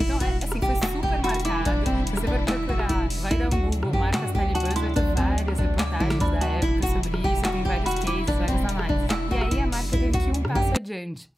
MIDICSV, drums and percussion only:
0, 0, Header, 1, 2, 480
1, 0, Start_track
1, 0, Time_signature, 4, 2, 24, 8
1, 0, Key_signature, 1, "minor"
1, 0, Tempo, 413793
1, 12496, End_track
2, 0, Start_track
2, 0, Title_t, "Drums"
2, 0, Note_on_c, 9, 36, 114
2, 115, Note_off_c, 9, 36, 0
2, 236, Note_on_c, 9, 42, 78
2, 239, Note_on_c, 9, 36, 101
2, 352, Note_off_c, 9, 42, 0
2, 355, Note_off_c, 9, 36, 0
2, 479, Note_on_c, 9, 42, 85
2, 595, Note_off_c, 9, 42, 0
2, 599, Note_on_c, 9, 37, 88
2, 715, Note_off_c, 9, 37, 0
2, 719, Note_on_c, 9, 36, 90
2, 835, Note_off_c, 9, 36, 0
2, 957, Note_on_c, 9, 39, 99
2, 959, Note_on_c, 9, 38, 125
2, 961, Note_on_c, 9, 42, 84
2, 1073, Note_off_c, 9, 39, 0
2, 1075, Note_off_c, 9, 38, 0
2, 1077, Note_off_c, 9, 42, 0
2, 1200, Note_on_c, 9, 36, 93
2, 1316, Note_off_c, 9, 36, 0
2, 1439, Note_on_c, 9, 42, 73
2, 1499, Note_off_c, 9, 42, 0
2, 1499, Note_on_c, 9, 42, 70
2, 1559, Note_off_c, 9, 42, 0
2, 1559, Note_on_c, 9, 42, 69
2, 1619, Note_off_c, 9, 42, 0
2, 1619, Note_on_c, 9, 42, 72
2, 1680, Note_off_c, 9, 42, 0
2, 1680, Note_on_c, 9, 42, 89
2, 1796, Note_off_c, 9, 42, 0
2, 1919, Note_on_c, 9, 36, 117
2, 1919, Note_on_c, 9, 42, 74
2, 2035, Note_off_c, 9, 36, 0
2, 2035, Note_off_c, 9, 42, 0
2, 2156, Note_on_c, 9, 42, 79
2, 2159, Note_on_c, 9, 36, 95
2, 2272, Note_off_c, 9, 42, 0
2, 2275, Note_off_c, 9, 36, 0
2, 2399, Note_on_c, 9, 42, 86
2, 2515, Note_off_c, 9, 42, 0
2, 2520, Note_on_c, 9, 37, 93
2, 2636, Note_off_c, 9, 37, 0
2, 2639, Note_on_c, 9, 36, 89
2, 2755, Note_off_c, 9, 36, 0
2, 2878, Note_on_c, 9, 39, 101
2, 2879, Note_on_c, 9, 38, 127
2, 2882, Note_on_c, 9, 42, 85
2, 2994, Note_off_c, 9, 39, 0
2, 2995, Note_off_c, 9, 38, 0
2, 2998, Note_off_c, 9, 42, 0
2, 3120, Note_on_c, 9, 36, 95
2, 3236, Note_off_c, 9, 36, 0
2, 3240, Note_on_c, 9, 37, 95
2, 3356, Note_off_c, 9, 37, 0
2, 3357, Note_on_c, 9, 42, 85
2, 3358, Note_on_c, 9, 36, 98
2, 3473, Note_off_c, 9, 42, 0
2, 3474, Note_off_c, 9, 36, 0
2, 3600, Note_on_c, 9, 46, 87
2, 3716, Note_off_c, 9, 46, 0
2, 3839, Note_on_c, 9, 36, 110
2, 3839, Note_on_c, 9, 42, 74
2, 3955, Note_off_c, 9, 36, 0
2, 3955, Note_off_c, 9, 42, 0
2, 4076, Note_on_c, 9, 42, 81
2, 4079, Note_on_c, 9, 36, 98
2, 4192, Note_off_c, 9, 42, 0
2, 4195, Note_off_c, 9, 36, 0
2, 4319, Note_on_c, 9, 42, 87
2, 4435, Note_off_c, 9, 42, 0
2, 4440, Note_on_c, 9, 37, 88
2, 4556, Note_off_c, 9, 37, 0
2, 4559, Note_on_c, 9, 36, 87
2, 4675, Note_off_c, 9, 36, 0
2, 4798, Note_on_c, 9, 39, 103
2, 4799, Note_on_c, 9, 38, 127
2, 4802, Note_on_c, 9, 42, 84
2, 4914, Note_off_c, 9, 39, 0
2, 4915, Note_off_c, 9, 38, 0
2, 4918, Note_off_c, 9, 42, 0
2, 5040, Note_on_c, 9, 36, 96
2, 5156, Note_off_c, 9, 36, 0
2, 5279, Note_on_c, 9, 42, 72
2, 5339, Note_off_c, 9, 42, 0
2, 5339, Note_on_c, 9, 42, 71
2, 5399, Note_off_c, 9, 42, 0
2, 5399, Note_on_c, 9, 42, 67
2, 5459, Note_off_c, 9, 42, 0
2, 5459, Note_on_c, 9, 42, 69
2, 5520, Note_off_c, 9, 42, 0
2, 5520, Note_on_c, 9, 42, 88
2, 5636, Note_off_c, 9, 42, 0
2, 5759, Note_on_c, 9, 36, 117
2, 5759, Note_on_c, 9, 42, 76
2, 5875, Note_off_c, 9, 36, 0
2, 5875, Note_off_c, 9, 42, 0
2, 5997, Note_on_c, 9, 42, 80
2, 5999, Note_on_c, 9, 36, 97
2, 6113, Note_off_c, 9, 42, 0
2, 6115, Note_off_c, 9, 36, 0
2, 6240, Note_on_c, 9, 42, 88
2, 6356, Note_off_c, 9, 42, 0
2, 6360, Note_on_c, 9, 37, 92
2, 6476, Note_off_c, 9, 37, 0
2, 6479, Note_on_c, 9, 36, 89
2, 6595, Note_off_c, 9, 36, 0
2, 6718, Note_on_c, 9, 39, 104
2, 6719, Note_on_c, 9, 38, 121
2, 6722, Note_on_c, 9, 42, 88
2, 6834, Note_off_c, 9, 39, 0
2, 6835, Note_off_c, 9, 38, 0
2, 6838, Note_off_c, 9, 42, 0
2, 6960, Note_on_c, 9, 36, 92
2, 7076, Note_off_c, 9, 36, 0
2, 7080, Note_on_c, 9, 37, 102
2, 7080, Note_on_c, 9, 38, 72
2, 7196, Note_off_c, 9, 37, 0
2, 7196, Note_off_c, 9, 38, 0
2, 7196, Note_on_c, 9, 42, 84
2, 7198, Note_on_c, 9, 36, 97
2, 7312, Note_off_c, 9, 42, 0
2, 7314, Note_off_c, 9, 36, 0
2, 7440, Note_on_c, 9, 42, 89
2, 7556, Note_off_c, 9, 42, 0
2, 7679, Note_on_c, 9, 36, 119
2, 7679, Note_on_c, 9, 42, 76
2, 7795, Note_off_c, 9, 36, 0
2, 7795, Note_off_c, 9, 42, 0
2, 7916, Note_on_c, 9, 42, 78
2, 7919, Note_on_c, 9, 36, 96
2, 8032, Note_off_c, 9, 42, 0
2, 8035, Note_off_c, 9, 36, 0
2, 8159, Note_on_c, 9, 42, 84
2, 8275, Note_off_c, 9, 42, 0
2, 8279, Note_on_c, 9, 37, 88
2, 8395, Note_off_c, 9, 37, 0
2, 8399, Note_on_c, 9, 36, 89
2, 8515, Note_off_c, 9, 36, 0
2, 8637, Note_on_c, 9, 39, 104
2, 8639, Note_on_c, 9, 38, 127
2, 8641, Note_on_c, 9, 42, 87
2, 8753, Note_off_c, 9, 39, 0
2, 8755, Note_off_c, 9, 38, 0
2, 8757, Note_off_c, 9, 42, 0
2, 8880, Note_on_c, 9, 36, 93
2, 8996, Note_off_c, 9, 36, 0
2, 9119, Note_on_c, 9, 42, 73
2, 9179, Note_off_c, 9, 42, 0
2, 9179, Note_on_c, 9, 42, 72
2, 9239, Note_off_c, 9, 42, 0
2, 9239, Note_on_c, 9, 42, 72
2, 9299, Note_off_c, 9, 42, 0
2, 9299, Note_on_c, 9, 42, 68
2, 9360, Note_off_c, 9, 42, 0
2, 9360, Note_on_c, 9, 42, 86
2, 9476, Note_off_c, 9, 42, 0
2, 9599, Note_on_c, 9, 36, 116
2, 9599, Note_on_c, 9, 42, 75
2, 9715, Note_off_c, 9, 36, 0
2, 9715, Note_off_c, 9, 42, 0
2, 9836, Note_on_c, 9, 42, 80
2, 9839, Note_on_c, 9, 36, 101
2, 9952, Note_off_c, 9, 42, 0
2, 9955, Note_off_c, 9, 36, 0
2, 10079, Note_on_c, 9, 42, 86
2, 10195, Note_off_c, 9, 42, 0
2, 10199, Note_on_c, 9, 37, 90
2, 10315, Note_off_c, 9, 37, 0
2, 10318, Note_on_c, 9, 36, 91
2, 10434, Note_off_c, 9, 36, 0
2, 10557, Note_on_c, 9, 39, 103
2, 10559, Note_on_c, 9, 38, 125
2, 10562, Note_on_c, 9, 42, 82
2, 10673, Note_off_c, 9, 39, 0
2, 10675, Note_off_c, 9, 38, 0
2, 10678, Note_off_c, 9, 42, 0
2, 10800, Note_on_c, 9, 36, 97
2, 10916, Note_off_c, 9, 36, 0
2, 10919, Note_on_c, 9, 37, 97
2, 11035, Note_off_c, 9, 37, 0
2, 11036, Note_on_c, 9, 42, 86
2, 11038, Note_on_c, 9, 36, 97
2, 11152, Note_off_c, 9, 42, 0
2, 11154, Note_off_c, 9, 36, 0
2, 11280, Note_on_c, 9, 46, 88
2, 11396, Note_off_c, 9, 46, 0
2, 11519, Note_on_c, 9, 36, 115
2, 11519, Note_on_c, 9, 42, 78
2, 11635, Note_off_c, 9, 36, 0
2, 11635, Note_off_c, 9, 42, 0
2, 11756, Note_on_c, 9, 42, 82
2, 11759, Note_on_c, 9, 36, 96
2, 11872, Note_off_c, 9, 42, 0
2, 11875, Note_off_c, 9, 36, 0
2, 11999, Note_on_c, 9, 42, 85
2, 12115, Note_off_c, 9, 42, 0
2, 12119, Note_on_c, 9, 37, 92
2, 12235, Note_off_c, 9, 37, 0
2, 12238, Note_on_c, 9, 36, 86
2, 12354, Note_off_c, 9, 36, 0
2, 12496, End_track
0, 0, End_of_file